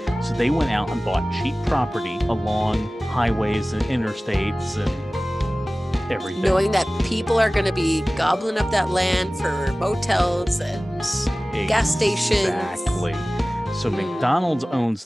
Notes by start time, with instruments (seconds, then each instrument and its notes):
0.07 picked electric bass A#1, twelve-string acoustic guitar A#2 F3 G#3 D#4 F4, clean electric guitar F4 A#4, kick, closed hi-hat
0.34 twelve-string acoustic guitar G#3 D#4 F4, open hi-hat
0.47 picked electric bass C2, clean electric guitar G#4
0.60 twelve-string acoustic guitar F3 G#3 D#4 F4, clean electric guitar A#4, kick, snare, closed hi-hat
0.87 picked electric bass A#1, twelve-string acoustic guitar G#3 D#4 F4, clean electric guitar G#4 A#4, open hi-hat
1.14 picked electric bass F2, twelve-string acoustic guitar A#2 F3 G#3 D#4 F4, clean electric guitar G4, kick, closed hi-hat
1.40 picked electric bass G#1, twelve-string acoustic guitar D#4 F4, clean electric guitar F4, open hi-hat
1.44 twelve-string acoustic guitar G#3
1.67 twelve-string acoustic guitar F3 G#3 D#4 F4, clean electric guitar G#4, kick, snare, closed hi-hat
1.93 twelve-string acoustic guitar G#3 D#4 F4, clean electric guitar F4, open hi-hat
2.20 picked electric bass F1, twelve-string acoustic guitar F2 C3 D#3 G#3 C4 F4, clean electric guitar F4, kick, closed hi-hat
2.47 twelve-string acoustic guitar D#3 G#3 C4 F4, clean electric guitar F4, open hi-hat
2.60 picked electric bass G1, clean electric guitar G#4
2.73 twelve-string acoustic guitar D#3 G#3 C4 F4, clean electric guitar A#4, kick, snare, closed hi-hat
3.00 picked electric bass F1, twelve-string acoustic guitar D#3 G#3 C4 F4, clean electric guitar G4 G#4, open hi-hat
3.26 picked electric bass C2, twelve-string acoustic guitar F2 C3 D#3 G#3 C4 F4, clean electric guitar G4 G#4, kick, closed hi-hat
3.53 picked electric bass F1, twelve-string acoustic guitar D#3 G#3 C4 F4, clean electric guitar G#4, open hi-hat
3.79 twelve-string acoustic guitar D#3 G#3 C4 F4, clean electric guitar A#4, kick, snare, closed hi-hat
4.07 twelve-string acoustic guitar D#3 G#3 C4 F4, clean electric guitar C5, open hi-hat
4.33 picked electric bass F1, twelve-string acoustic guitar F2 C3 D#3 G#3 C4 F4, clean electric guitar F4 G#4, kick, closed hi-hat
4.60 twelve-string acoustic guitar D#3 G#3 C4 F4, open hi-hat
4.74 picked electric bass G1, clean electric guitar G#4
4.87 twelve-string acoustic guitar D#3 G#3 C4 F4, clean electric guitar C5, kick, snare, closed hi-hat
5.13 picked electric bass F1, twelve-string acoustic guitar D#3 G#3 C4 F4, clean electric guitar A#4 C5, open hi-hat
5.40 picked electric bass C2, twelve-string acoustic guitar F2 C3 D#3 G#3 C4 F4, clean electric guitar G#4, kick, closed hi-hat
5.66 picked electric bass F1, twelve-string acoustic guitar D#3 G#3 C4 F4, clean electric guitar G4, open hi-hat
5.93 twelve-string acoustic guitar D#3 G#3 C4 F4, clean electric guitar G#4, kick, snare, closed hi-hat
6.20 twelve-string acoustic guitar D#3 G#3 C4 F4, clean electric guitar F4, open hi-hat
6.47 picked electric bass D#2, twelve-string acoustic guitar D#3 A#3 D4 G4, clean electric guitar G4, kick, closed hi-hat
6.73 twelve-string acoustic guitar A#3 D4 G4, clean electric guitar F4, open hi-hat
6.87 picked electric bass F2, clean electric guitar G#4
7.00 twelve-string acoustic guitar D#3 A#3 D4 G4, clean electric guitar A#4, kick, snare
7.26 picked electric bass D#2, twelve-string acoustic guitar A#3 D4 G4, clean electric guitar G4 G#4, open hi-hat
7.53 picked electric bass A#1, twelve-string acoustic guitar D#3 A#3 D4 G4, clean electric guitar G4 G#4, kick, closed hi-hat
7.79 picked electric bass D2, twelve-string acoustic guitar A#3 D4 G4, clean electric guitar G#4, open hi-hat
8.06 twelve-string acoustic guitar D#3 A#3 D4 G4, clean electric guitar A#4, kick, snare, closed hi-hat
8.33 twelve-string acoustic guitar A#3 D4 G4, clean electric guitar D5, open hi-hat
8.60 picked electric bass D#2, twelve-string acoustic guitar D#3 A#3 D4 G4, clean electric guitar G4 A#4, kick, closed hi-hat
8.87 twelve-string acoustic guitar A#3 D4 G4, open hi-hat
9.00 picked electric bass F2, clean electric guitar G#4
9.13 twelve-string acoustic guitar D#3 A#3 D4 G4, clean electric guitar A#4, kick, snare, closed hi-hat
9.39 picked electric bass D#2, twelve-string acoustic guitar A#3 D4 G4, clean electric guitar G#4 A#4, open hi-hat
9.66 picked electric bass A#1, twelve-string acoustic guitar D#3 A#3 D4 G4, clean electric guitar G4, kick, closed hi-hat
9.93 picked electric bass G1, twelve-string acoustic guitar A#3 D4 G4, clean electric guitar F4, open hi-hat
10.20 twelve-string acoustic guitar D#3 A#3 D4 G4, kick, snare, closed hi-hat
10.46 picked electric bass G#1, twelve-string acoustic guitar F3 G#3 C4 F4, clean electric guitar F4, kick, open hi-hat
10.73 twelve-string acoustic guitar G#2 D#3 F3 G#3 C4 F4, clean electric guitar F4, closed hi-hat
10.99 twelve-string acoustic guitar F3 G#3 C4 F4, clean electric guitar G#4, open hi-hat
11.13 picked electric bass C2, clean electric guitar G#4
11.26 twelve-string acoustic guitar F3 G#3 C4 F4, clean electric guitar G#4 A#4, kick, snare, closed hi-hat
11.52 picked electric bass D2, twelve-string acoustic guitar F3 G#3 C4 F4, clean electric guitar G#4, open hi-hat
11.79 picked electric bass D#2, twelve-string acoustic guitar G#2 D#3 F3 G#3 C4 F4, clean electric guitar D#4 G4, kick, closed hi-hat
12.07 picked electric bass A#2, twelve-string acoustic guitar F3 G#3 C4 F4, clean electric guitar G#4, open hi-hat
12.33 twelve-string acoustic guitar F3 G#3 C4 F4, clean electric guitar F4 A#4, kick, snare, closed hi-hat
12.60 twelve-string acoustic guitar F3 G#3 C4 F4, clean electric guitar C5, open hi-hat
12.86 picked electric bass G#1, twelve-string acoustic guitar G#2 D#3 F3 G#3 C4 F4, clean electric guitar F4, kick, closed hi-hat
13.13 twelve-string acoustic guitar F3 G#3 C4 F4, clean electric guitar G#4, open hi-hat
13.26 picked electric bass A#1, clean electric guitar G#4
13.39 twelve-string acoustic guitar F3 G#3 C4 F4, clean electric guitar A#4, kick, snare, closed hi-hat
13.66 picked electric bass G#1, twelve-string acoustic guitar F3 G#3 C4 F4, clean electric guitar G#4 C5, open hi-hat
13.93 twelve-string acoustic guitar G#2 D#3 F3 G#3 C4 F4, clean electric guitar G4
14.19 twelve-string acoustic guitar F3 G#3 C4 F4, clean electric guitar F4
14.46 twelve-string acoustic guitar F3 G#3 C4 F4
14.72 twelve-string acoustic guitar F3 G#3 C4 F4, clean electric guitar F4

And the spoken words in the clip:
So they went out and bought cheap property along highways and interstates and everything. Knowing that people are going to be gobbling up that land for motels and gas stations. Exactly. So Mm. McDonald's owns